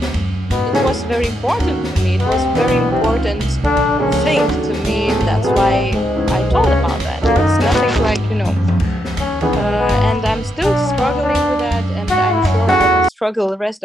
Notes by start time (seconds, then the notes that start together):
Already playing: D2
0.02 snare, ride
0.14 F#2, kick, ride
0.50 G#2 B2 B3, kick, hi-hat pedal, ride
0.73 C#3 F#3 A3 C#4 E4 G#4, snare, ride
0.87 E2, kick, ride
1.11 snare
1.23 G#2, kick, hi-hat pedal, ride
1.47 snare
1.59 D#2 D#3 A#3 C#4 F#4, kick, ride
1.84 snare
1.95 F#2, kick, hi-hat pedal, ride
2.19 C3 C4, ride
2.31 D2, kick, ride
2.55 B2 E3 B3 D4 E4, snare, ride
2.67 B1, kick, hi-hat pedal, ride
2.91 C3 C4
3.02 C#2 D#3 C4 C#4 F4, kick, ride
3.39 C2, kick, hi-hat pedal, ride
3.63 D3 D4, muted upright bass stroke, kick, ride
3.76 A#1, kick, ride
3.99 C#3 F3 G#3 A#3 C#4 G#4
4.12 D2, kick, hi-hat pedal, ride
4.24 snare
4.35 D3 D4, snare, ride
4.47 D#2 D#3 A3 C#4 F#4, kick, ride
4.72 snare
4.84 C#2 A2 A3, kick, hi-hat pedal, ride
5.07 F#3 A3 C4 G#4, snare, ride
5.20 G#1, kick, ride
5.43 B2 F#3 A3 B3 C4 G#4, muted upright bass stroke
5.56 A1 C3 C4, kick, hi-hat pedal, ride
5.92 C#2 G#2 G#3, kick, ride
6.16 D#3 B3 C#4 E4
6.28 B1, kick, hi-hat pedal, ride
6.50 B2 B3, kick
6.63 D2 C#3 C#4, kick, ride
6.87 snare
6.99 E2, kick, hi-hat pedal, ride
7.22 A#2 F#3 A#3 C#4 D#4 A4, kick, ride
7.36 F#2 D#3 D#4, kick, ride
7.59 C#3 C#4, snare
7.71 A2 B2 B3, kick, snare, hi-hat pedal, ride
7.95 F#3 C4 D#4 G#4, kick, ride
8.08 G#2, kick
8.44 F#2, hi-hat pedal, high tom
8.56 high tom
8.68 high tom
8.80 C#2, kick, crash
9.05 snare
9.17 D#2 C#4, kick, hi-hat pedal, ride
9.41 E3 B3 C#4 D#4 G#4, ride
9.53 B1 G#3, kick, ride
9.78 B3
9.89 G#1, kick, hi-hat pedal, ride
10.14 muted upright bass stroke
10.25 G1, kick, ride
10.48 muted upright bass stroke
10.62 B1 D4, kick, hi-hat pedal, ride
10.87 C#4
10.98 D2 B3, kick, ride
11.23 D4
11.34 E2, kick, hi-hat pedal, ride
11.59 ride
11.71 F#2, kick, ride
12.07 G#2 F#4, kick, hi-hat pedal, ride
12.33 E4
12.43 F#2, kick, ride
12.48 C#4
12.67 F#3 A3 C#4 E4 F#4 G#4, snare, ride
12.80 E2, kick, hi-hat pedal, ride
13.04 ride